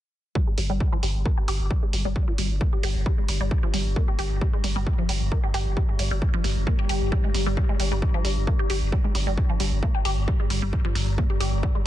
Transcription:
0.35 synth drone G2 G3, synth arpeggio sound G3, kick
0.47 synth arpeggio sound G#3
0.58 sub bass G1, synth arpeggio sound G3, open hi-hat
0.70 sub bass G1, synth arpeggio sound G3
0.80 kick
0.92 synth arpeggio sound F3
1.03 sub bass G1, synth arpeggio sound G3, open hi-hat
1.15 sub bass G1
1.25 synth arpeggio sound A#3, kick
1.38 synth arpeggio sound G4
1.48 sub bass G1, synth arpeggio sound G4, open hi-hat
1.60 sub bass G1
1.71 synth arpeggio sound G3, kick
1.83 synth arpeggio sound G#3
1.93 sub bass G1, synth arpeggio sound G3, open hi-hat
2.05 sub bass G1, synth arpeggio sound G3
2.16 kick
2.28 synth arpeggio sound F3
2.38 sub bass G1, synth arpeggio sound G3, open hi-hat
2.50 sub bass G1
2.61 synth arpeggio sound A#3, kick
2.73 synth arpeggio sound G4
2.83 sub bass G1, synth arpeggio sound G4, open hi-hat
2.95 sub bass G1
3.06 synth arpeggio sound G3, kick
3.18 synth arpeggio sound G#3
3.28 sub bass G1, synth arpeggio sound G3, open hi-hat
3.40 sub bass G1, synth arpeggio sound G3
3.51 kick
3.63 synth arpeggio sound F3
3.73 sub bass G1, synth arpeggio sound G3, open hi-hat
3.86 sub bass G1
3.96 synth arpeggio sound A#3, kick
4.08 synth arpeggio sound G4
4.19 sub bass G1, synth arpeggio sound G4, open hi-hat
4.31 sub bass G1
4.41 synth arpeggio sound G3, kick
4.53 synth arpeggio sound G#3
4.64 sub bass G1, synth arpeggio sound G3, open hi-hat
4.76 sub bass G1, synth arpeggio sound G3
4.87 kick
4.98 synth arpeggio sound F3
5.09 sub bass G1, synth arpeggio sound G3, open hi-hat
5.21 sub bass G1
5.32 synth arpeggio sound A#3, kick
5.44 synth arpeggio sound G4
5.54 sub bass G1, synth arpeggio sound G4, open hi-hat
5.66 sub bass G1
5.77 synth arpeggio sound G3, kick
5.89 synth arpeggio sound G#3
5.99 sub bass G1, synth arpeggio sound G3, open hi-hat
6.11 sub bass G1, synth arpeggio sound G3
6.22 kick
6.34 synth arpeggio sound F3
6.44 sub bass G1, synth arpeggio sound G3, open hi-hat
6.56 sub bass G1
6.67 synth arpeggio sound A#3, kick
6.79 synth arpeggio sound G4
6.89 sub bass G1, synth arpeggio sound G4, open hi-hat
7.01 sub bass G1
7.12 synth arpeggio sound G3, kick
7.24 synth arpeggio sound G#3
7.34 sub bass G1, synth arpeggio sound G3, open hi-hat
7.46 sub bass G1, synth arpeggio sound G3
7.57 synth arpeggio sound G3, kick
7.69 synth arpeggio sound G#3
7.80 sub bass G1, synth arpeggio sound G3, open hi-hat
7.92 sub bass G1, synth arpeggio sound G3
8.02 kick
8.14 synth arpeggio sound F3
8.25 sub bass G1, synth arpeggio sound G3, open hi-hat
8.37 sub bass G1
8.47 synth arpeggio sound A#3, kick
8.59 synth arpeggio sound G4
8.70 sub bass G1, synth arpeggio sound G4, open hi-hat
8.82 sub bass G1
8.92 synth arpeggio sound G3, kick
9.04 synth arpeggio sound G#3
9.15 sub bass G1, synth arpeggio sound G3, open hi-hat
9.27 sub bass G1, synth arpeggio sound G3
9.38 kick
9.49 synth arpeggio sound F3
9.60 sub bass G1, synth arpeggio sound G3, open hi-hat
9.72 sub bass G1
9.83 synth arpeggio sound A#3, kick
9.95 synth arpeggio sound G4
10.05 sub bass G1, synth arpeggio sound G4, open hi-hat
10.17 sub bass G1
10.28 synth arpeggio sound G3, kick
10.40 synth arpeggio sound G#3
10.50 sub bass G1, synth arpeggio sound G3, open hi-hat
10.62 sub bass G1, synth arpeggio sound G3
10.73 kick
10.85 synth arpeggio sound F3
10.95 sub bass G1, synth arpeggio sound G3, open hi-hat
11.07 sub bass G1
11.18 synth arpeggio sound A#3, kick
11.30 synth arpeggio sound G4
11.40 sub bass G1, synth arpeggio sound G4, open hi-hat
11.52 sub bass G1
11.63 synth arpeggio sound G3, kick
11.75 synth arpeggio sound G#3

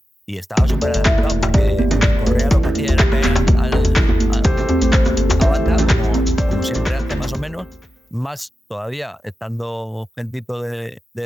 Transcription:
0.57 analog synth bass G1, kalimba A3, kick, closed hi-hat, djembe slap
0.69 muted conga, high conga, low conga
0.81 kalimba A4, marimba D5, closed hi-hat, djembe tone
0.94 analog synth bass G1, closed hi-hat
1.05 kalimba E4, marimba E5, kick, cross-stick, clap, closed hi-hat, muted conga, djembe tone
1.18 cross-stick, high conga
1.30 analog synth bass E1, kalimba A3, closed hi-hat
1.42 closed hi-hat, djembe slap, djembe tone
1.54 kalimba G4, marimba D5, kick, closed hi-hat, muted conga, low conga
1.67 djembe tone
1.78 analog synth bass G1, kalimba B3, high conga
1.91 closed hi-hat, muted conga, low conga
2.02 kalimba A3, marimba D5, kick, cross-stick, clap, closed hi-hat, djembe tone
2.15 analog synth bass G1
2.26 kalimba A4, marimba B4, closed hi-hat, muted conga, djembe tone, high conga
2.39 closed hi-hat
2.51 analog synth bass G1, kalimba E4, kick, closed hi-hat, djembe slap
2.63 muted conga, djembe tone, high conga, low conga
2.75 kalimba A3, closed hi-hat
2.88 analog synth bass G1, closed hi-hat, djembe tone
2.99 kalimba G4, kick, cross-stick, clap, closed hi-hat, muted conga
3.12 cross-stick, high conga
3.23 analog synth bass E1, kalimba B3, clap, closed hi-hat, djembe tone
3.35 closed hi-hat, djembe slap
3.47 kalimba A3, kick, closed hi-hat, muted conga, djembe tone, high conga
3.72 analog synth bass G1, kalimba A4, djembe slap, low conga
3.85 closed hi-hat, muted conga, djembe tone
3.96 kalimba E4, kick, cross-stick, clap, closed hi-hat, low conga
4.09 analog synth bass G1, high conga, djembe tone
4.20 kalimba A3, closed hi-hat, muted conga
4.33 closed hi-hat
4.44 analog synth bass A1, ambient pad G3 C4 E4 A4, felt piano A3 G4 C5, kalimba G4, kick, closed hi-hat, djembe slap, djembe tone, maracas
4.57 muted conga, high conga, low conga, maracas
4.69 kalimba C4, closed hi-hat, djembe tone
4.81 analog synth bass A1, felt piano A3 G4 C5, closed hi-hat, maracas
4.93 kalimba A3, marimba C5, kick, cross-stick, clap, closed hi-hat, muted conga, maracas
5.05 cross-stick, djembe tone, high conga, maracas
5.17 analog synth bass G1, kalimba A4, closed hi-hat
5.29 closed hi-hat, djembe slap, djembe tone, maracas
5.41 felt piano A3 G4 C5, kalimba E4, marimba E5, kick, closed hi-hat, muted conga, low conga, maracas
5.55 maracas
5.65 analog synth bass A1, kalimba A3, high conga, djembe tone
5.78 closed hi-hat, muted conga, low conga, maracas
5.90 kalimba G4, kick, cross-stick, clap, closed hi-hat, djembe tone, maracas
6.02 analog synth bass A1, maracas
6.14 kalimba C4, closed hi-hat, muted conga, high conga
6.26 closed hi-hat, djembe tone, maracas
6.38 analog synth bass A1, felt piano A3 G4 C5, ambient pad G4, marimba D5, kick, closed hi-hat, djembe slap, maracas
6.51 muted conga, djembe tone, high conga, low conga, maracas
6.62 kalimba A4, marimba C5, closed hi-hat
6.74 analog synth bass A1, felt piano A3 G4 C5, closed hi-hat, low conga, maracas
6.87 kalimba E4, kick, cross-stick, clap, closed hi-hat, djembe tone, maracas
6.99 cross-stick, high conga, maracas
7.11 analog synth bass G1, kalimba A3, clap, closed hi-hat, djembe tone
7.22 closed hi-hat, djembe slap, maracas
7.34 felt piano A3 G4 C5, kalimba G4, kick, closed hi-hat, muted conga, high conga, maracas
7.47 djembe tone, maracas
7.59 analog synth bass A1, felt piano A3 G4 C5, kalimba C4, djembe slap, low conga
7.71 closed hi-hat, muted conga, djembe tone, maracas
7.83 kick, cross-stick, clap, closed hi-hat, low conga, maracas
7.95 analog synth bass A1, felt piano A3 G4 C5, kalimba A3, high conga, maracas
8.07 kalimba A3, closed hi-hat, muted conga, djembe tone
8.20 kalimba E4, closed hi-hat, maracas

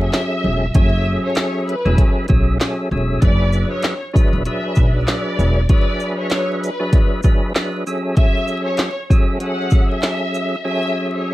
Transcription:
Already playing: tonewheel organ F#3 C#4 G#4 A4 E5
0.00 violin section E5
0.13 snare, clap, closed hi-hat
0.44 upright bass E1
0.74 upright bass F#1, tonewheel organ F#3 C#4 G#4 A4 E5, violin section E5, kick, closed hi-hat
1.25 violin section C#5
1.35 snare, clap, closed hi-hat
1.68 violin section B4, closed hi-hat
1.85 upright bass E1, tonewheel organ F#3 C#4 G#4 A4 E5
1.98 kick, closed hi-hat
2.28 upright bass B1, tonewheel organ F#3 C#4 G#4 A4 E5, kick, closed hi-hat
2.60 tonewheel organ F#3 C#4 G#4 A4 E5, snare, clap, closed hi-hat
2.91 upright bass E1, tonewheel organ F#3 C#4 G#4 A4 E5
3.21 upright bass F#1, tonewheel organ F#3 D4 G#4 B4 E5, violin section D5, kick, closed hi-hat
3.53 shaker
3.72 violin section C#5
3.83 snare, clap, closed hi-hat
4.13 tonewheel organ F#3 D4 G#4 B4 E5, kick, closed hi-hat, shaker
4.33 upright bass E1
4.45 tonewheel organ F#3 D4 G#4 B4 E5, violin section E5, closed hi-hat
4.75 upright bass B1, kick, shaker
4.96 violin section D5
5.08 snare, clap, closed hi-hat
5.39 upright bass E1, shaker
5.69 tonewheel organ F#3 D4 G#4 B4 E5, violin section D5, kick, closed hi-hat
6.00 shaker
6.19 violin section C#5
6.30 snare, clap, closed hi-hat
6.63 violin section B4, closed hi-hat, shaker
6.79 tonewheel organ F#3 D4 G#4 B4 E5
6.93 kick, closed hi-hat
7.23 tonewheel organ F#3 D4 G#4 B4 E5, kick, shaker
7.55 tonewheel organ F#3 D4 G#4 B4 E5, snare, clap, closed hi-hat
7.87 tonewheel organ F#3 C#4 G#4 A4 E5, shaker
8.16 tonewheel organ F#3 C#4 G#4 A4 E5, violin section E5, kick, closed hi-hat
8.47 shaker
8.65 violin section C#5
8.77 snare, clap, closed hi-hat
9.10 tonewheel organ F#3 C#4 G#4 A4 E5, kick, closed hi-hat, shaker
9.40 tonewheel organ F#3 C#4 G#4 A4 E5, violin section F#5, closed hi-hat
9.70 kick, shaker
9.89 violin section E5
10.03 snare, clap, closed hi-hat
10.34 shaker
10.63 tonewheel organ F#3 C#4 G#4 A4 E5, violin section E5
11.14 violin section C#5

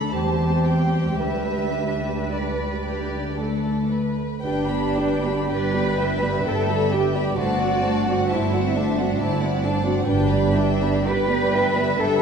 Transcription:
Already playing: double bass section D2, viola section A3 D4, violin section D4 A4 B5, cello section A4
0.13 double bass section E2, viola section G3 C4, violin section G4 C5 A5, cello section G4
0.64 violin section G5
1.20 double bass section D2, viola section D4, violin section B4 E5, cello section B4
2.30 violin section B4 D5
2.85 violin section G4
3.38 viola section A3, violin section A4
3.92 violin section B4
4.42 double bass section G1, viola section G3 D4, cello section D4, violin section B4 G5
4.68 viola section B3 G4, violin section D5 B5
4.96 viola section G3 D4, violin section B4 G5
5.23 viola section B3 G4, violin section D5 B5
5.49 double bass section G1, viola section G3 D4, violin section B4 D5 G5, cello section B4
5.73 viola section B3 G4, violin section D5 B5
5.97 viola section G3 D4, violin section B4 E5 G5
6.21 viola section B3 G4, violin section D5 B5
6.44 double bass section G1, viola section G3 D4, cello section A4, violin section B4 G5
6.68 viola section B3 G4, violin section D5 B5
6.91 viola section G3 D4, cello section G4, violin section B4 G5
7.14 viola section B3 G4, violin section D5 B5
7.36 double bass section G1, viola section A3 D4, cello section F#4, violin section C5 D5 A5
7.60 viola section C4 F#4, violin section D5 F#5
7.83 viola section A3 D4, violin section C5 A5
8.04 violin section D5 F#5
8.08 viola section C4 F#4
8.28 double bass section G1, viola section A3, cello section E4, violin section C5 E5 A5
8.32 viola section D4
8.53 viola section C4 F#4, violin section D5 F#5
8.76 viola section A3 D4, cello section D4, violin section C5 A5
8.99 viola section C4 F#4, violin section D5 F#5
9.20 double bass section G1, viola section A3 D4, cello section E4, violin section C5 D5 A5
9.41 viola section C4 F#4, violin section D5 F#5
9.63 viola section A3 D4, cello section D4, violin section C5 A5
9.83 viola section C4 F#4, violin section D5 F#5
10.06 double bass section G1, viola section G3 D4, cello section D4, violin section B4 G5
10.29 viola section B3 G4, violin section D5 B5
10.54 viola section G3 D4, violin section B4 E5 G5
10.81 viola section B3 G4, violin section D5 B5
11.04 double bass section G1, viola section G3 D4, violin section B4 D5 G5, cello section B4
11.30 viola section B3 G4, violin section D5 B5
11.52 viola section G3 D4, violin section B4 E5 G5
11.74 viola section B3 G4, violin section D5 B5
11.98 double bass section G1, viola section G3 D4, cello section A4, violin section B4 G5

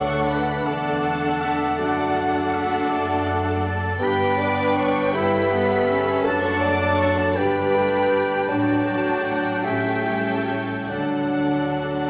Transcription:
Already playing: cello section D2, double bass section D2, timpani D3, harp D3 D4, bassoon A3, viola section D4 A4, clarinet D4, french horn section C#5, violin section D5 F#5 C#6, oboe F#5, flute F#5
0.28 harp A4, violin section B5
0.33 french horn section B4
0.65 double bass section E1, cello section E2, viola section D4 A4, french horn section A4, violin section D5 F#5 A5, oboe D5, harp D5
1.05 oboe F#5, harp F#5
1.41 harp D5, oboe E5
1.78 double bass section F#1, cello section F#2, harp F#2, viola section D4 A4, french horn section F#4, violin section D5 F#5 A5, oboe D5
2.17 harp A3, oboe F#5
2.54 harp A4, oboe E5
2.90 harp D4, oboe D5
3.27 harp D5, oboe F#5
3.65 harp A4, oboe A5
3.99 double bass section G1, cello section G2, harp G2, bassoon B3, viola section D4 B4, clarinet D4, french horn section G4, violin section D5 G5, flute G5
4.04 oboe B5
4.37 harp B3, french horn section D5, violin section D6
4.74 harp D4 G4, french horn section C#5, violin section C#6
5.12 harp G2, bassoon G3, viola section E4 A4, clarinet E4, french horn section B4, violin section C#5 B5, flute E5, oboe G5
5.50 harp A3, viola section B3, clarinet B3, oboe F#5
5.88 clarinet C#4, viola section C#4, harp C#4 A4, oboe E5
6.23 double bass section F#1, cello section F#2, harp F#2, bassoon F#3, clarinet D4, viola section D4, french horn section A4, violin section D5 F#5 A5, flute A5, oboe A5
6.41 french horn section C#5, violin section C#6
6.62 harp A3, french horn section D5, violin section D6
6.98 harp D4 A4, french horn section C#5, violin section C#6
7.17 french horn section A4, violin section A5
7.34 double bass section G1, cello section G2, harp G2, bassoon G3, clarinet D4, viola section D4 G4, french horn section B4, violin section D5 B5, flute G5, oboe G5
7.74 harp G3, bassoon A3
8.10 bassoon G3, harp D4 B4
8.48 double bass section A1, cello section A2, harp A2, bassoon F#3, french horn section D4, viola section D4 F#4, clarinet D4, violin section D5 A5, flute A5
8.84 french horn section A4, violin section A5
8.89 harp F#3
9.22 harp D4, french horn section F#4, violin section F#5
9.27 harp A4
9.63 double bass section A1, cello section A2, harp A2, bassoon G3, clarinet C#4, viola section C#4 A4, french horn section E4, flute E5, violin section E5 G5 A5
9.73 french horn section F#4
9.83 french horn section E4
9.90 french horn section F#4
10.01 french horn section E4
10.08 harp G3, french horn section F#4
10.18 french horn section E4
10.26 french horn section F#4
10.34 french horn section E4
10.44 french horn section F#4
10.50 harp C#4 A4, french horn section E4
10.89 double bass section D2, timpani D3, cello section D3, harp D3, bassoon F#3, french horn section D4, clarinet D4, viola section D4 A4, violin section D5 F#5 A5, flute F#5, oboe F#5
11.35 harp D4
11.78 harp F#4

